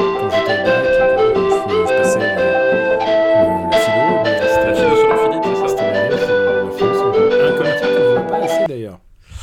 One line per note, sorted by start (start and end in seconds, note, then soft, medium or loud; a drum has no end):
0.00 0.65 C3 medium
0.00 0.14 E4 medium
0.00 0.15 G4 medium
0.00 0.30 G4 medium
0.00 0.15 C5 medium
0.00 0.15 E5 medium
0.00 0.14 G5 medium
0.15 0.32 E4 medium
0.15 0.33 G4 medium
0.15 0.32 C5 medium
0.15 0.31 E5 medium
0.15 0.32 G5 medium
0.31 0.88 C4 soft
0.31 0.49 E4 medium
0.31 0.88 E4 soft
0.31 0.88 G4 medium
0.31 0.48 C5 medium
0.31 0.49 E5 medium
0.31 0.50 E5 medium
0.31 0.48 G5 medium
0.48 0.65 E4 soft
0.48 0.65 C5 soft
0.48 0.66 D5 medium
0.48 0.66 G5 soft
0.65 1.33 G2 medium
0.65 0.83 E4 medium
0.65 0.83 C5 medium
0.65 0.84 E5 medium
0.65 0.82 G5 medium
0.65 bombo low medium
0.83 0.99 E4 soft
0.83 1.19 C5 medium
0.83 0.99 C5 soft
0.83 1.00 G5 soft
1.00 1.56 C4 soft
1.00 1.17 E4 medium
1.00 1.56 E4 soft
1.00 1.18 G4 medium
1.00 1.57 G4 medium
1.00 1.17 C5 medium
1.00 1.18 E5 medium
1.00 1.16 G5 medium
1.00 bombo low medium
1.17 1.34 E4 soft
1.17 1.34 A4 medium
1.17 1.34 C5 soft
1.17 1.34 G5 soft
1.34 2.02 C3 medium
1.34 1.50 E4 medium
1.34 1.66 G4 medium
1.34 1.51 G4 medium
1.34 1.50 C5 medium
1.34 1.51 E5 medium
1.34 1.50 G5 medium
1.34 bombo low medium
1.51 1.68 E4 medium
1.51 1.69 G4 soft
1.51 1.69 C5 medium
1.51 1.67 E5 medium
1.51 1.69 G5 medium
1.68 2.25 C4 soft
1.68 1.85 E4 medium
1.68 2.25 E4 soft
1.68 2.25 G4 medium
1.68 1.85 A4 medium
1.68 1.85 C5 medium
1.68 1.86 E5 medium
1.68 1.84 G5 medium
1.85 2.02 E4 soft
1.85 2.02 C5 soft
1.85 2.18 C5 medium
1.85 2.03 G5 soft
2.02 2.71 G2 medium
2.02 2.20 E4 medium
2.02 2.19 C5 medium
2.02 2.20 E5 soft
2.02 2.18 G5 medium
2.02 bombo low medium
2.19 2.35 E4 soft
2.19 2.36 C5 soft
2.19 2.36 D5 medium
2.19 2.36 G5 soft
2.36 2.65 C4 soft
2.36 2.54 E4 medium
2.36 2.65 E4 soft
2.36 2.54 G4 medium
2.36 2.65 G4 medium
2.36 2.94 C5 medium
2.36 2.54 C5 medium
2.36 2.54 E5 medium
2.36 2.53 G5 medium
2.36 bombo low soft
2.54 2.71 E4 soft
2.54 2.71 C5 soft
2.54 2.72 G5 soft
2.72 3.38 A2 medium
2.72 2.89 E4 medium
2.72 2.89 A4 medium
2.72 2.89 C5 medium
2.72 2.89 E5 medium
2.72 2.88 A5 medium
2.72 bombo low medium
2.90 3.05 E4 medium
2.90 3.05 A4 medium
2.90 3.07 C5 medium
2.90 3.05 E5 medium
2.90 3.06 A5 medium
3.00 3.07 G5 medium
3.05 3.61 A3 soft
3.05 3.61 C4 soft
3.05 3.23 E4 medium
3.05 3.61 E4 medium
3.05 3.22 A4 medium
3.05 3.42 E5 loud
3.05 3.23 E5 medium
3.05 3.21 A5 medium
3.22 3.39 E4 soft
3.22 3.39 A4 soft
3.22 3.39 A5 soft
3.39 4.07 E2 medium
3.39 3.56 E4 medium
3.39 3.56 A4 medium
3.39 3.57 E5 medium
3.39 3.55 A5 medium
3.39 bombo low medium
3.56 3.73 E4 soft
3.56 3.74 A4 soft
3.56 3.74 A5 soft
3.72 4.30 A3 soft
3.72 4.30 C4 soft
3.72 3.91 E4 medium
3.72 3.90 A4 medium
3.72 3.91 C5 medium
3.72 4.26 E5 medium
3.72 3.91 E5 medium
3.72 3.90 A5 medium
3.72 bombo low medium
3.77 4.30 E4 medium
3.91 4.07 E4 soft
3.91 4.07 A4 soft
3.91 4.08 A5 soft
4.08 4.75 A2 medium
4.08 4.24 E4 medium
4.08 4.23 A4 medium
4.08 4.24 C5 medium
4.08 4.24 E5 medium
4.08 4.23 A5 medium
4.08 bombo low medium
4.24 4.42 E4 medium
4.24 4.42 A4 medium
4.24 4.43 C5 medium
4.24 4.42 D5 medium
4.24 4.41 E5 medium
4.24 4.42 A5 medium
4.41 4.97 A3 soft
4.41 4.97 C4 soft
4.41 4.59 E4 soft
4.41 4.98 E4 soft
4.41 4.58 A4 medium
4.41 4.77 C5 medium
4.41 4.59 E5 medium
4.41 4.57 A5 medium
4.59 4.75 A4 soft
4.59 4.76 A5 soft
4.75 5.43 E2 medium
4.75 4.93 E4 medium
4.75 5.27 A4 medium
4.75 4.92 A4 medium
4.75 4.93 E5 soft
4.75 4.92 A5 medium
4.75 bombo low medium
4.93 5.09 E4 soft
4.93 5.09 A4 soft
4.93 5.10 A5 soft
5.10 5.38 A3 soft
5.10 5.39 C4 soft
5.10 5.27 E4 medium
5.10 5.39 E4 medium
5.10 5.26 A4 medium
5.10 5.27 C5 medium
5.10 5.27 E5 medium
5.10 5.26 A5 medium
5.10 bombo rim soft
5.10 bombo low soft
5.27 5.44 E4 soft
5.27 5.45 A4 soft
5.27 5.44 A5 soft
5.43 6.11 G2 medium
5.43 5.75 G4 medium
5.43 5.61 G4 medium
5.43 5.60 B4 medium
5.43 5.59 D5 medium
5.43 5.60 G5 medium
5.43 5.59 B5 medium
5.43 bombo low medium
5.61 5.79 G4 soft
5.61 5.78 B4 soft
5.61 5.78 D5 medium
5.61 5.77 G5 medium
5.61 5.78 B5 medium
5.77 6.33 G3 soft
5.77 6.34 B3 soft
5.77 6.34 D4 soft
5.77 5.96 B4 medium
5.77 5.95 D5 medium
5.77 5.93 E5 medium
5.77 5.95 G5 medium
5.77 5.95 B5 medium
5.94 6.12 B4 soft
5.94 6.12 D5 medium
5.94 6.13 D5 soft
5.94 6.13 B5 medium
6.10 6.79 D3 medium
6.10 6.18 B4 medium
6.10 6.30 B4 medium
6.10 6.30 G5 medium
6.10 bombo low medium
6.14 6.26 B4 medium
6.14 6.30 D5 medium
6.14 6.20 D5 medium
6.14 6.29 B5 medium
6.26 6.59 B4 medium
6.26 6.46 B5 soft
6.31 6.46 B4 soft
6.31 6.46 D5 soft
6.46 7.02 G3 soft
6.46 7.01 B3 soft
6.46 7.02 D4 medium
6.46 6.63 G4 medium
6.46 6.64 B4 medium
6.46 6.64 D5 medium
6.46 6.64 G5 medium
6.46 6.63 B5 medium
6.46 bombo low soft
6.64 6.81 B4 soft
6.64 6.81 D5 soft
6.64 6.81 B5 soft
6.78 7.47 G2 medium
6.78 7.14 G4 medium
6.78 6.98 G4 medium
6.78 6.98 B4 medium
6.78 6.97 D5 medium
6.78 6.97 G5 medium
6.78 6.97 B5 medium
6.78 bombo low medium
6.98 7.15 G4 soft
6.98 7.14 B4 medium
6.98 7.15 D5 medium
6.98 7.14 G5 soft
6.98 7.15 B5 medium
7.13 7.69 G3 soft
7.13 7.69 B3 soft
7.13 7.69 D4 soft
7.13 7.30 A4 medium
7.13 7.31 B4 medium
7.13 7.31 D5 medium
7.13 7.32 G5 medium
7.13 7.30 B5 medium
7.30 7.65 B4 medium
7.30 7.48 B4 soft
7.30 7.48 D5 soft
7.30 7.48 B5 soft
7.48 8.14 D3 medium
7.48 7.66 B4 medium
7.48 7.65 D5 medium
7.48 7.66 G5 medium
7.48 7.64 B5 medium
7.48 bombo low medium
7.63 7.82 B4 soft
7.63 7.81 D5 medium
7.63 7.82 D5 soft
7.63 7.82 B5 medium
7.82 8.10 G3 soft
7.82 8.09 B3 soft
7.82 8.10 D4 soft
7.82 7.99 G4 medium
7.82 8.15 B4 medium
7.82 7.99 B4 medium
7.82 7.98 D5 medium
7.82 7.99 G5 medium
7.82 7.97 B5 medium
7.82 bombo low medium
7.99 8.15 B4 soft
7.99 8.16 D5 soft
7.99 8.16 B5 soft
8.15 8.66 E2 medium
8.15 8.32 E4 medium
8.15 8.33 G#4 medium
8.15 8.32 B4 medium
8.15 8.32 E5 medium
8.15 8.32 G#5 medium
8.15 bombo low medium
8.33 8.50 E4 medium
8.33 8.50 G#4 soft
8.33 8.50 B4 medium
8.33 8.49 E5 medium
8.33 8.50 G#5 medium
8.42 8.49 G5 medium
8.47 8.66 G#3 soft
8.47 8.66 B3 soft
8.47 8.66 E4 soft
8.47 8.66 E4 medium
8.47 8.66 B4 medium
8.47 8.66 E5 medium
8.52 8.66 G#5 medium